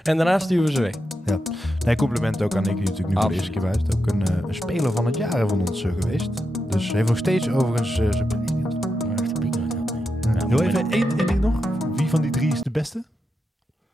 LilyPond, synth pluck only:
\new Staff \with { instrumentName = "Synth pluck" } { \clef bass \time 4/4 \key ees \minor \tempo 4 = 171 ees8 bes8 ges8 ees'8 bes8 ees8 bes8 ees'8 | bes8 ees,8 bes,8 aes8 ees8 bes8 ges8 ees'8 | bes8 ees8 bes8 ees'8 bes8 ees,8 bes,8 aes8 | ees8 bes8 ges8 ees'8 bes8 ees8 bes8 ees'8 |
bes8 ees,8 bes,8 aes8 ees8 bes8 ges8 ees'8 | bes8 ees8 bes8 bes8 bes8 ees,8 bes,8 aes8 | ees8 bes8 ges8 ees'8 bes8 ees8 bes8 bes8 | bes8 ees,8 bes,8 aes8 ees8 ges8 des8 ees8 |
ees8 bes8 ges8 ees'8 bes8 ees8 bes8 bes8 | }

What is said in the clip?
En daarna sturen we ze weg. Nee, compliment ook aan Nick, die natuurlijk nu voor de eerste keer bij is. Ook een, eh, een speler van het jaar van ons eh, geweest. Dus hij heeft nog steeds overigens eh, zijn prijs niet ontvangen. Maar echt een beker nooit gehad, nee. Ja. Ja, Heel moment- even één, één ding nog. Wie van die drie is de beste?